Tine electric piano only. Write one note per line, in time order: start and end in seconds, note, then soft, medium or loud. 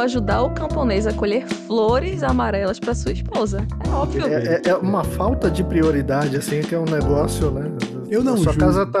0.00 0.26 A3 medium
0.00 0.26 A#3 soft
0.00 0.71 C4 medium
0.00 0.72 D4 medium
0.00 0.27 F4 medium
0.00 0.71 C5 medium
0.00 0.72 D5 medium
0.00 0.32 F5 loud
0.28 3.01 E5 medium
0.32 0.69 E4 medium
0.69 1.84 F#3 medium
0.69 1.84 B3 soft
0.69 1.84 E4 medium
0.69 1.84 D#5 medium
3.83 5.39 B3 medium
3.83 5.40 C#4 medium
3.83 5.41 D#4 medium
3.83 5.39 E4 medium
3.88 5.42 F#4 medium
4.65 4.87 B4 medium
4.88 5.25 C#5 medium
5.27 5.65 D#5 medium
5.40 6.96 F#3 medium
5.40 6.97 A3 medium
5.40 6.98 C4 medium
5.40 6.98 D4 medium
5.45 6.99 A4 medium
6.98 8.86 G3 medium
6.98 8.86 A#3 medium
6.98 8.86 C4 medium
6.98 8.86 F4 medium
7.04 8.86 A4 medium